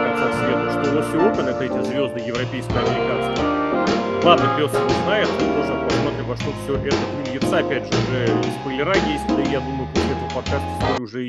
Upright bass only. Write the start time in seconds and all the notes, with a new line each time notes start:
Already playing: F1
0.17 muted upright bass stroke
0.33 A#1
1.18 F2
1.34 F1
2.35 A#1
2.85 C2
3.37 D#2
3.87 G2
4.38 A#2
4.89 F2
5.39 D#2
5.90 A#1
6.40 G#1
6.91 G1
7.41 G#1
7.92 A#1
8.43 C2
8.94 C#2
9.45 D#2
9.95 E2
10.46 F2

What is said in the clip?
концах света, что Оси Опен, это эти звезды европейско-американские, Ладно, пес его знает, э, тоже посмотрим, во что все это выльется. Опять же, уже и спойлера есть, да и я думаю, после этого подкаста вскоре уже